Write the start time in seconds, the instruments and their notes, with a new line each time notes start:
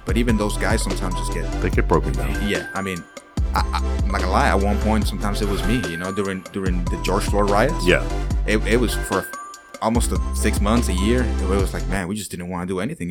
0.08 sub bass E1, supersaw synth D4 E4 G4 B4 E5, kick, closed hi-hat
0.29 synth bell B5, kick, cross-stick, closed hi-hat
0.40 synth bell B5
0.50 closed hi-hat
0.70 sub bass E1, supersaw synth D4 E4 G4 B4 E5, synth bell B5, kick, closed hi-hat
0.81 cross-stick
0.91 snare, closed hi-hat
1.11 synth bell B5, closed hi-hat
1.22 synth bell B5
1.32 closed hi-hat
1.52 sub bass G1, supersaw synth D4 F4 G4 B4 F5, closed hi-hat
1.73 sub bass G1, supersaw synth D4 F4 G4 B4 F5, kick, closed hi-hat
1.93 closed hi-hat
2.14 closed hi-hat
2.34 sub bass G1, supersaw synth D4 F4 G4 B4 F5, synth bell G6, closed hi-hat
2.45 synth bell G6
2.55 synth bell G6, snare, closed hi-hat
2.66 synth bell G6
2.76 synth bell D6, cross-stick, closed hi-hat
2.96 closed hi-hat
3.17 cross-stick, closed hi-hat
3.37 sub bass C2, supersaw synth C4 E4 G4 A4 E5, kick, closed hi-hat
3.58 synth bell C6, kick, cross-stick, closed hi-hat
3.69 synth bell C6
3.78 closed hi-hat
3.99 sub bass C2, supersaw synth C4 E4 G4 A4 E5, kick, closed hi-hat
4.10 synth bell C6, cross-stick
4.20 snare, closed hi-hat
4.40 synth bell C6, closed hi-hat
4.61 closed hi-hat
4.81 sub bass C2, supersaw synth C4 E4 G4 A4 E5, closed hi-hat
5.02 sub bass F1, supersaw synth C4 F4 G4 A4 E5, kick, closed hi-hat
5.22 closed hi-hat
5.43 closed hi-hat
5.63 sub bass F1, supersaw synth C4 F4 G4 A4 E5, synth bell G6, closed hi-hat
5.74 synth bell G6
5.84 synth bell G6, snare, closed hi-hat
5.95 synth bell G6
6.04 synth bell D6, cross-stick, closed hi-hat
6.25 closed hi-hat
6.46 cross-stick, closed hi-hat
6.66 sub bass E1, supersaw synth D4 E4 G4 B4 E5, kick, closed hi-hat
6.87 synth bell B5, kick, cross-stick, closed hi-hat
6.97 synth bell B5
7.07 closed hi-hat
7.28 sub bass E1, supersaw synth D4 E4 G4 B4 E5, synth bell B5, kick, closed hi-hat
7.39 cross-stick
7.48 snare, closed hi-hat
7.69 synth bell B5, closed hi-hat
7.80 synth bell B5
7.89 closed hi-hat
8.10 sub bass G1, supersaw synth D4 F4 G4 B4 F5, closed hi-hat
8.30 sub bass G1, supersaw synth D4 F4 G4 B4 F5, kick, closed hi-hat
8.51 closed hi-hat
8.72 closed hi-hat
8.92 sub bass G1, supersaw synth D4 F4 G4 B4 F5, synth bell G6, closed hi-hat
9.03 synth bell G6
9.13 synth bell G6, snare, closed hi-hat
9.24 synth bell G6
9.33 synth bell D6, cross-stick, closed hi-hat
9.54 closed hi-hat
9.74 cross-stick, closed hi-hat
9.95 sub bass C2, supersaw synth C4 E4 G4 A4 E5, kick, closed hi-hat
10.15 synth bell C6, kick, cross-stick, closed hi-hat
10.26 synth bell C6
10.36 closed hi-hat
10.56 sub bass C2, supersaw synth C4 E4 G4 A4 E5, kick, closed hi-hat
10.67 synth bell C6, cross-stick
10.77 snare, closed hi-hat
10.98 synth bell C6, closed hi-hat
11.08 sub bass C2, supersaw synth C4 E4 G4 A4 G5
11.18 closed hi-hat
11.39 closed hi-hat
11.59 sub bass F1, supersaw synth C4 F4 G4 A4 E5, kick, closed hi-hat, crash
11.80 closed hi-hat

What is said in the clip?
But even those guys sometimes just get They get broken down. yeah, I mean, I, I, I'm not gonna lie. At one point, sometimes it was me. You know, during during the George Floyd riots. Yeah. It, it was for a, almost a six months, a year. It was like, man, we just didn't want to do anything.